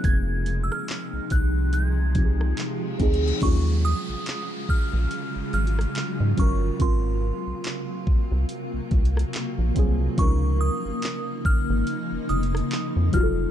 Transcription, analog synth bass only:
X:1
M:4/4
L:1/16
Q:"Swing 16ths" 1/4=71
K:Ebdor
V:1 name="Analog synth bass" clef=bass
F,,,4 z C,, C,,6 z2 =D,,2 | E,,3 B,,, z2 B,,, B,,, z A,,, A,,,2 z A,, =G,,,2 | A,,,3 C,, z2 C,, C,, z C,, C,,2 z B,,, C,,2 | D,,3 A,,, z2 A,,, A,,, z F,,, F,,,2 z F,, F,,,2 |]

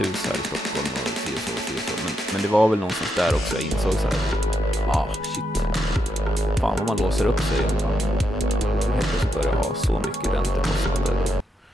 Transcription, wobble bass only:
X:1
M:4/4
L:1/8
Q:1/4=147
K:G#phr
V:1 name="Wobble bass" clef=bass
z8 | z8 | G,,, z G,,,3 G,,,3 | G,,, z2 D,,,2 G,,,3 |
G,,, z G,,,3 G,,,3 | G,,, G,,, G,,,3 G,,,2 z | F,,, z F,,,3 F,,,3 |]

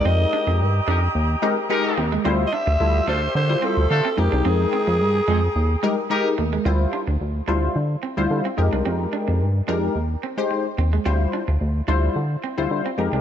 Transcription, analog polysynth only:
X:1
M:4/4
L:1/16
Q:1/4=109
K:F
V:1 name="Analog polysynth"
[_A,_EGB]4 z6 [A,EGB] z [A,EGB]2 z2 | [G,EFc]2 z2 [G,EFA]2 z3 [G,EFc]3 z2 [_A,_EBg]2- | [_A,_EBg]4 z6 [A,EGB] z [A,EGB]2 z2 | [G,EFc]3 z3 [G,EFc]2 z3 [G,EFc]2 z [_A,_EGB]2- |
[_A,_EGB]4 z2 [A,EGB]2 z3 [A,EGc]2 z3 | [G,EFc]3 z3 [G,EFc]2 z3 [G,EFc]2 z [_A,_EGB]2 |]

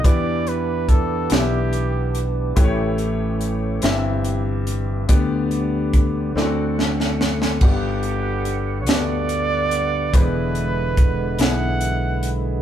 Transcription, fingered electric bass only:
X:1
M:6/8
L:1/8
Q:3/8=48
K:G
V:1 name="Fingered electric bass" clef=bass
E,,3 B,,,3 | A,,,3 G,,,3 | D,,3 D,,3 | G,,,3 D,,3 |
E,,,3 B,,,3 |]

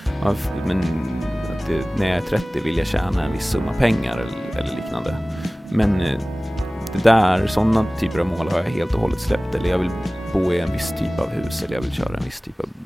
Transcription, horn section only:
X:1
M:4/4
L:1/8
Q:"Swing 16ths" 1/4=78
K:C#m
V:1 name="Horn section"
[B,,G,D]6- [B,,G,D] z | [C,A,E]6 z [E,DG]- | [E,DG]6- [E,DG] z | [A,Fc]6- [A,Fc] z |]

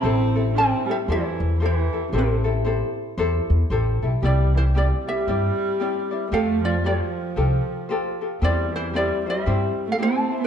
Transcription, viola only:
X:1
M:4/4
L:1/16
Q:"Swing" 1/4=114
K:Am
V:1 name="Viola" clef=bass
C4 C2 G,2 E,4 E,4 | C,4 z12 | [K:C] G,2 E,2 G,2 G,8- G,2 | A,2 F,2 F,8- F,2 z2 |
G,2 E,2 G,2 G,4- G, A, C3 B, |]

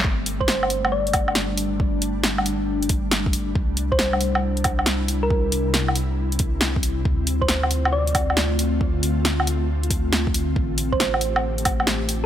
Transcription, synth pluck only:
X:1
M:4/4
L:1/16
Q:"Swing 16ths" 1/4=137
K:Cmix
V:1 name="Synth pluck"
z3 c2 z3 d3 z4 z | z16 | z3 c2 z8 z2 B- | B3 z12 z |
z3 c2 z3 d3 z4 z | z16 | z3 c2 z8 z3 |]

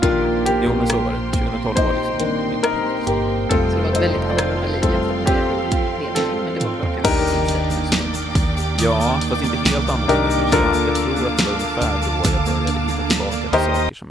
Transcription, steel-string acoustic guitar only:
X:1
M:4/4
L:1/16
Q:1/4=69
K:Bb
V:1 name="Steel-string acoustic guitar"
[B,,G]2 B,2 G2 C2 G2 C2 G2 C2 | [F,,F]2 A,2 F2 C2 F2 C2 F2 C2 | E, B, D B, D B, D G E, B, D B, D B, D G | D, B, D B, D B, D A D, B, D B, D B, E, G |]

